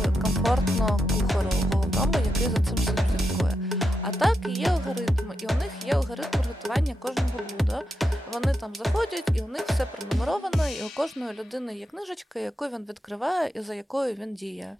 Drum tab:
CC |----------------|----------------|----------------|----------------|
HH |xxoxxxoxxxoxxxox|xxoxxxoxxxoxxxoo|xx-xxx-xxx-xxx-x|xx-xxx-xxx-xxx-x|
CP |----x-------x---|----x------xx---|----x-------x---|----x------xx---|
SD |---r--r---r--r--|-r--r---r--r---r|r--r---r--r---r-|-r---r--r---r--r|
BD |o---o---o---o---|o---o---o---o---|o---o---o---o---|o---o---o---o---|

CC |----------------|----------------|----x-----------|----------------|
HH |xx-xxx-xxx-xxx-x|xx-xxx-xxx-xxx-x|----------------|----------------|
CP |----x-------x---|----x------xx---|----------------|----------------|
SD |---r--r---r--r--|-r--r---r--r---r|o---------------|----------------|
BD |o---o---o---o---|o---o---o---o---|o---o-----------|----------------|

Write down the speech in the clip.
комфортно кухару головному, який за цим слідкує. А так є алгоритм, і у них є алгоритм готування кожного блюда. Вони там заходять, і у них все пронумеровано, і у кожної людини є книжечка, яку він відкриває і за якою він діє.